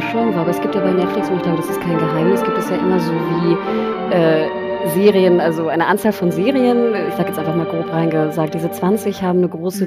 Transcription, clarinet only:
0.20 F4
0.43 G4
0.68 A4
0.93 G4
1.18 D#4
1.42 F4
1.67 G4
1.92 A4
2.17 A#4
2.41 A4
2.65 D4
2.90 D#4
3.15 F4
3.42 G4
3.66 A4
3.93 F#4
4.19 F#4
4.76 G4
5.94 G4

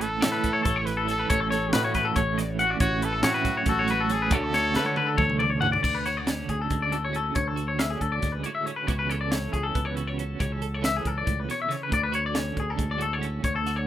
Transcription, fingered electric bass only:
Already playing: A1
0.24 A2
0.66 A1
1.30 A1
1.75 A2
2.16 A1
2.80 A1
3.24 A2
3.67 A1
4.32 D2
4.76 D3
5.18 D2
5.84 D2
6.50 D2
6.71 D2
7.36 D2
8.01 D2
8.23 D2
8.88 C#2
9.53 C#2
9.75 C#2
10.41 C#2
11.06 C#2
11.27 C#2
11.92 D2
12.57 D2
12.79 D2
13.44 D2

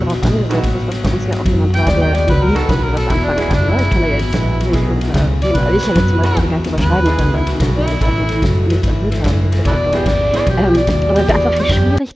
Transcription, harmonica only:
1.75 G5
1.87 D5
2.02 G5
2.16 D5
2.30 B4
2.44 A#4
2.56 A4
2.70 B4
2.83 A#4
2.97 A4
3.10 E4
3.24 D4
3.40 E4
3.54 D4
3.69 E4
5.43 D5
5.57 B4
6.26 B4
6.81 B4
7.35 E4
7.77 E4
8.03 E4
9.67 A4 B4 D5
9.95 G4
10.08 D5
10.36 D5
10.50 G4
10.77 D5
10.89 D5
11.16 G4
11.31 D5
11.59 D5
11.72 G4

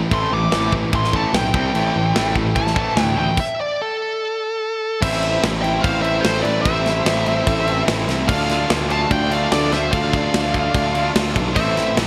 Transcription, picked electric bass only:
0.11 A1
0.31 A1
0.52 A1
0.93 A1
1.34 B1
1.54 C2
1.75 A1
1.96 A1
2.16 A1
2.56 A1
2.96 D2
5.02 A1
5.44 A1
5.84 A1
6.25 A1
6.45 A1
6.66 A1
7.05 A1
7.47 A1
7.88 A1
8.08 C2
8.29 D2
8.70 D2
9.11 D2
9.52 D2
9.73 D2
9.93 D2
10.34 D2
10.74 D2
11.16 D2
11.36 B1
11.56 A1
11.97 A1

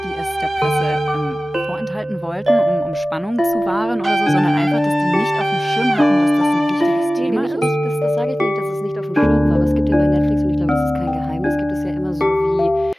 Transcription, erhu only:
Already playing: G5
4.04 G5
4.37 A5
4.48 G5
4.57 F5
4.67 G5
4.77 A5
5.41 G5
6.00 D5

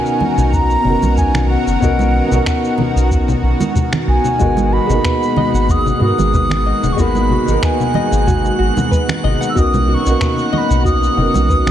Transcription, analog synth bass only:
0.38 B1
0.85 F#1
1.02 B1
1.67 F#1
1.82 B1
2.31 B1
2.96 B1
3.43 B1
4.08 B1
4.40 G#1
4.89 G#1
5.53 G#1
6.01 G#2
6.18 G#1
6.83 D#1
6.98 G#1
7.48 G#1
8.12 G#1
8.59 G#1
9.24 G#1
9.56 B1
10.06 B1
10.70 B1
11.17 F#1
11.34 B1

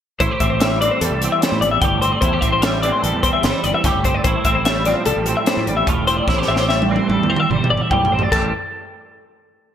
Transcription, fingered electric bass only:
0.21 A1
0.41 A1
1.01 E2
1.11 C2
1.52 A2
1.61 A1
1.82 G1
2.22 E2
2.42 A1
3.03 A1
3.13 E2
3.43 G1
3.64 G1
3.84 G1
3.95 G1
4.25 A1
4.45 A1
5.07 C2
5.17 A1
5.57 A2
5.67 A1
5.87 E1
6.27 A1
6.49 A1
7.09 A1
7.19 E2
7.50 G1
7.71 G1
7.91 B1
8.12 A1
8.32 A1

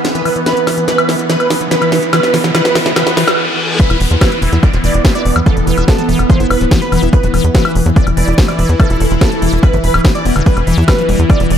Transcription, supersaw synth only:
0.15 B4
0.46 B4
0.88 B4
1.30 B4
1.71 B4
2.13 B4
2.55 B4
2.96 B4
3.17 B4
3.80 B4
4.21 B4
4.63 D5
4.84 D5
5.15 D5
5.46 A4
5.88 A4
6.30 C5
6.50 B4
6.82 B4
7.13 B4
7.55 B4
7.96 D5
8.17 D5
8.48 D5
8.80 A4
9.21 A4
9.63 B4
9.84 B4
10.15 D5
10.46 B4
10.88 B4
11.30 D5
11.50 D5

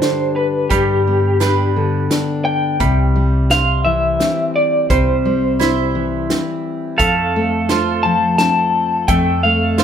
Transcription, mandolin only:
Already playing: G3 D4 G5
0.70 G3
1.40 D4 B4 G5
2.80 G3
3.51 C5
4.90 G3
5.60 E4 C5 E5
6.99 A3
7.69 F4 C5 F5
9.09 A3
9.78 F4 C5 F5

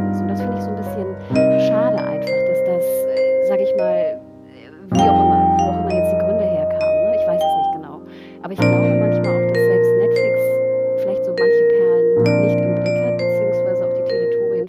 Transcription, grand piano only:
Already playing: G2 G3 B3 D#4 F4 A#4
0.40 B4
0.87 C#5
1.30 C3 G3 C4 D#4
1.35 A#4
4.92 F2 F3
4.97 G3 D#4
5.02 A4
8.58 A#2 F3 C4 D4 A#4
12.16 A#2 F3
12.22 C4 D4
12.27 A#4

